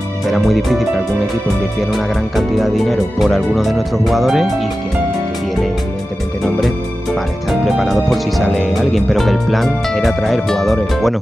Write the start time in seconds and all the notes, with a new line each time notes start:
Already playing: G2 E3 B3 D4 E4 E5 B5 D6
0.01 closed hi-hat
0.22 E3 B3 D4 C5, closed hi-hat
0.43 A1, kick, closed hi-hat
0.64 D2 D3 C4 E4 F#4 B4 D5 E5 F#5 B5 D6, kick, cross-stick, closed hi-hat
0.86 E5, closed hi-hat
1.07 D2 C5, closed hi-hat
1.29 C4 F#4 B4, kick, cross-stick, closed hi-hat
1.50 A1 A2 D5, kick, closed hi-hat
1.72 closed hi-hat
1.93 C4 F#4 B4, cross-stick, closed hi-hat
2.14 D2, kick, closed hi-hat
2.35 G1 G3 A3 B3 F#4 A4 B5, kick, cross-stick, closed hi-hat
2.57 closed hi-hat
2.78 G1 B3 F#4 A4, closed hi-hat
3.00 kick, closed hi-hat
3.21 D2 D3, kick, cross-stick, closed hi-hat
3.42 B3 F#4 A4, closed hi-hat
3.64 E5, closed hi-hat
3.85 E2, kick, closed hi-hat
4.06 A1 A2 G3 C#4 F4 G4 F5 C#6, kick, cross-stick, closed hi-hat
4.27 G3 C#4 F5 G5, closed hi-hat
4.48 A1 G3 C#4 F4, closed hi-hat
4.52 E5
4.70 kick, cross-stick, closed hi-hat
4.92 E2 F5, kick, closed hi-hat
5.13 G3 C#4 F4, closed hi-hat
5.35 cross-stick, closed hi-hat
5.56 A1 C4 F4 A4, kick, closed hi-hat
5.77 D2 D3 C5 D6, kick, cross-stick, closed hi-hat
5.99 closed hi-hat
6.20 D2, closed hi-hat
6.41 F3 C4 F4 A4, kick, closed hi-hat
6.62 A1 A2, kick, cross-stick, closed hi-hat
6.84 closed hi-hat
7.05 C4 F4 A4 D5, closed hi-hat
7.26 D2, kick, closed hi-hat
7.47 C2 C3 D#3 A#3 D#4 G4 F5 A#5 D#6, kick, cross-stick, closed hi-hat
7.70 G5, closed hi-hat
7.91 C2 D#5, closed hi-hat
8.12 D#3 A3 C4, kick, cross-stick, closed hi-hat
8.33 F2 G3 A3 D#4 A4 F5, kick, closed hi-hat
8.54 closed hi-hat
8.76 D#3 A3 C4, cross-stick, closed hi-hat
8.97 C2, kick, closed hi-hat
9.15 A#1 F4 C5 A5, kick, cross-stick, closed hi-hat
9.19 A#2 F3 A3 D4 A#4 D5 A5 D6
9.40 closed hi-hat
9.60 F3 A3 D4 F5, closed hi-hat
9.83 F2 E5, closed hi-hat
10.04 F2, kick, cross-stick, closed hi-hat
10.25 F2 F3 A3 D4, closed hi-hat
10.47 D5, closed hi-hat
10.68 kick, closed hi-hat
10.86 D2 D3 C4 F4 A4 C5, kick, cross-stick, closed hi-hat
10.90 A4 C5 E5 D6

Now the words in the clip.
Dice, era muy difícil que algún equipo invirtiera una gran cantidad de dinero por algunos de nuestros jugadores y que, y que tiene evidentemente nombres para estar preparados por si sale alguien, pero que el plan era traer jugadores, buenos